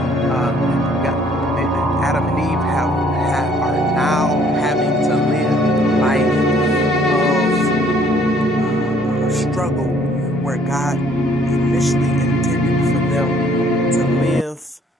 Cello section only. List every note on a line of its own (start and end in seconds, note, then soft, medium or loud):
0.00 1.97 C#3 medium
0.00 1.97 A#3 medium
0.00 1.96 F4 medium
1.98 9.57 D3 medium
3.52 9.56 A3 medium
5.28 9.56 F#4 medium
9.58 14.41 C#3 medium
10.36 14.41 F4 medium
11.02 14.41 A#3 medium